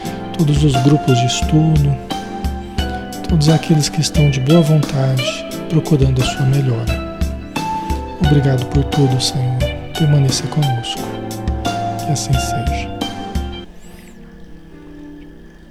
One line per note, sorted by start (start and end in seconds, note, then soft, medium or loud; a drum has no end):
0.00 0.39 A2 medium
0.00 2.73 A2 medium
0.00 0.70 G5 medium
0.04 0.39 F3 medium
0.04 0.39 G3 medium
0.04 2.74 G3 medium
0.04 0.38 C4 medium
0.04 2.74 C4 medium
0.04 0.37 F4 medium
0.04 2.75 F4 medium
0.04 closed hi-hat medium
0.08 2.76 A4 medium
0.38 0.72 G3 soft
0.38 0.73 C4 soft
0.38 0.73 F4 soft
0.38 closed hi-hat medium
0.56 kick medium
0.72 1.07 A2 medium
0.72 1.07 F3 medium
0.72 1.08 G3 medium
0.72 1.07 C4 medium
0.72 1.06 F4 medium
0.72 1.07 F5 medium
0.72 snare medium
0.72 closed hi-hat medium
1.07 1.40 G3 soft
1.07 1.41 C4 soft
1.07 1.41 F4 soft
1.07 2.10 F5 medium
1.07 closed hi-hat medium
1.41 1.75 F3 medium
1.41 1.76 G3 medium
1.41 1.75 C4 medium
1.41 1.74 F4 medium
1.41 kick medium
1.41 closed hi-hat medium
1.75 2.09 G3 soft
1.75 2.09 C4 soft
1.75 2.10 F4 soft
1.75 kick medium
1.75 closed hi-hat medium
2.09 2.44 A2 medium
2.09 2.44 F3 medium
2.09 2.44 G3 medium
2.09 2.44 C4 medium
2.09 2.42 F4 medium
2.09 2.58 G5 medium
2.09 snare loud
2.09 closed hi-hat medium
2.44 2.77 G3 soft
2.44 2.78 C4 soft
2.44 2.78 F4 soft
2.44 kick medium
2.44 closed hi-hat medium
2.77 3.12 C3 medium
2.77 5.46 G3 medium
2.77 3.12 G3 medium
2.77 3.12 B3 medium
2.77 5.47 C4 medium
2.77 3.11 E4 medium
2.77 5.48 E4 medium
2.77 3.48 F#5 medium
2.77 kick loud
2.77 closed hi-hat medium
2.82 5.49 B4 medium
3.12 3.46 G3 soft
3.12 3.47 B3 soft
3.12 3.46 E4 soft
3.12 closed hi-hat medium
3.29 kick medium
3.46 3.81 C3 medium
3.46 3.81 G3 medium
3.46 3.80 B3 medium
3.46 3.79 E4 medium
3.46 3.97 G5 medium
3.46 snare medium
3.46 closed hi-hat medium
3.80 4.13 G3 soft
3.80 4.14 B3 soft
3.80 4.14 E4 soft
3.80 closed hi-hat medium
3.97 4.18 F#5 medium
4.14 4.48 C3 soft
4.14 4.49 G3 medium
4.14 4.48 B3 medium
4.14 4.46 E4 medium
4.14 4.51 D5 medium
4.14 kick medium
4.14 closed hi-hat medium
4.48 4.82 G3 soft
4.48 4.83 B3 soft
4.48 4.82 E4 medium
4.48 5.18 E5 medium
4.48 closed hi-hat medium
4.66 closed hi-hat medium
4.82 5.17 C3 medium
4.82 5.17 G3 medium
4.82 5.17 B3 medium
4.82 5.16 E4 medium
4.82 snare loud
4.82 closed hi-hat medium
5.17 5.52 G3 soft
5.17 5.52 B3 soft
5.17 5.51 E4 soft
5.17 5.92 E5 medium
5.17 closed hi-hat medium
5.49 5.85 A2 medium
5.49 5.86 E3 medium
5.49 7.84 G3 medium
5.49 5.86 G3 medium
5.49 7.85 C4 medium
5.49 7.86 E4 medium
5.49 closed hi-hat medium
5.53 5.85 C4 medium
5.53 5.84 E4 medium
5.53 7.87 A4 medium
5.85 6.19 G3 soft
5.85 6.19 C4 soft
5.85 6.19 E4 soft
5.85 closed hi-hat medium
5.92 6.21 D5 medium
6.02 kick medium
6.19 6.53 A2 medium
6.19 6.53 E3 medium
6.19 6.54 G3 medium
6.19 6.53 C4 medium
6.19 6.52 E4 medium
6.19 6.85 F#5 medium
6.19 snare medium
6.19 closed hi-hat medium
6.36 closed hi-hat soft
6.53 6.86 G3 soft
6.53 6.87 C4 soft
6.53 6.87 E4 soft
6.53 closed hi-hat medium
6.87 7.21 E3 medium
6.87 7.21 G3 medium
6.87 7.21 C4 medium
6.87 7.20 E4 medium
6.87 7.56 E5 medium
6.87 kick medium
6.87 closed hi-hat medium
7.21 7.55 G3 soft
7.21 7.55 C4 soft
7.21 7.55 E4 soft
7.21 kick medium
7.21 closed hi-hat medium
7.55 7.89 A2 medium
7.55 7.90 E3 medium
7.55 7.90 G3 medium
7.55 7.90 C4 medium
7.55 7.89 E4 medium
7.55 8.03 A5 medium
7.55 snare loud
7.55 closed hi-hat medium
7.90 8.24 G3 soft
7.90 8.24 C4 soft
7.90 8.24 E4 soft
7.90 8.25 B4 soft
7.90 kick medium
7.90 closed hi-hat medium
8.22 8.57 G2 medium
8.22 9.56 G2 loud
8.22 8.58 D3 medium
8.22 10.91 F#3 medium
8.22 8.58 F#3 medium
8.22 8.57 B3 medium
8.22 10.92 D4 medium
8.22 8.56 D4 medium
8.22 8.92 F#5 medium
8.22 kick loud
8.22 closed hi-hat medium
8.27 10.94 B4 medium
8.57 8.91 F#3 soft
8.57 8.91 B3 soft
8.57 8.91 D4 soft
8.57 closed hi-hat medium
8.75 kick medium
8.92 9.26 G2 medium
8.92 9.26 D3 medium
8.92 9.26 F#3 medium
8.92 9.25 B3 medium
8.92 9.24 D4 medium
8.92 9.56 G5 medium
8.92 snare medium
8.92 closed hi-hat medium
9.10 closed hi-hat soft
9.25 9.59 F#3 soft
9.25 9.60 B3 soft
9.25 9.60 D4 soft
9.25 closed hi-hat medium
9.60 9.87 G2 medium
9.60 9.94 D3 medium
9.60 9.94 F#3 medium
9.60 9.94 B3 medium
9.60 9.93 D4 medium
9.60 9.70 D5 medium
9.60 kick medium
9.60 closed hi-hat medium
9.94 10.48 F#2 medium
9.94 10.28 F#3 soft
9.94 10.29 B3 soft
9.94 10.28 D4 soft
9.94 10.59 F#5 medium
9.94 closed hi-hat medium
10.28 10.63 D3 medium
10.28 10.63 F#3 medium
10.28 10.62 B3 medium
10.28 10.61 D4 medium
10.28 snare medium
10.28 closed hi-hat medium
10.62 10.97 F#3 soft
10.62 10.97 B3 soft
10.62 10.96 D4 soft
10.62 11.61 G5 medium
10.62 closed hi-hat medium
10.95 12.29 A2 medium
10.95 11.30 A2 medium
10.95 11.31 F3 medium
10.95 13.64 G3 medium
10.95 11.31 G3 medium
10.95 13.65 C4 medium
10.95 11.30 C4 medium
10.95 13.65 F4 soft
10.95 11.29 F4 medium
10.95 closed hi-hat medium
11.00 13.65 A4 medium
11.30 11.64 G3 soft
11.30 11.65 C4 soft
11.30 11.64 F4 soft
11.30 closed hi-hat medium
11.48 kick medium
11.64 11.99 A2 medium
11.64 11.99 F3 medium
11.64 11.99 G3 medium
11.64 11.98 C4 medium
11.64 11.97 F4 medium
11.64 12.29 F5 medium
11.64 snare medium
11.64 closed hi-hat medium
11.98 12.32 G3 soft
11.98 12.33 C4 soft
11.98 12.32 F4 soft
11.98 closed hi-hat medium
12.32 12.60 A2 medium
12.32 12.66 F3 medium
12.32 12.67 G3 medium
12.32 12.67 C4 medium
12.32 12.65 F4 medium
12.32 13.01 F5 medium
12.32 kick medium
12.32 closed hi-hat medium
12.66 13.21 G2 medium
12.66 13.01 G3 soft
12.66 13.01 C4 soft
12.66 13.01 F4 soft
12.66 kick medium
12.66 closed hi-hat medium
13.01 13.35 A2 medium
13.01 13.35 F3 medium
13.01 13.35 G3 medium
13.01 13.35 C4 medium
13.01 13.34 F4 medium
13.01 13.49 G5 medium
13.01 snare loud
13.01 closed hi-hat medium
13.35 13.65 G3 soft
13.35 13.65 C4 soft
13.35 13.65 F4 medium
13.35 kick medium
13.35 closed hi-hat medium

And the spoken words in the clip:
todos os grupos de estudo, todos aqueles que estão de boa vontade procurando a sua melhora. Obrigado por tudo, Senhor permaneça conosco. Que assim seja.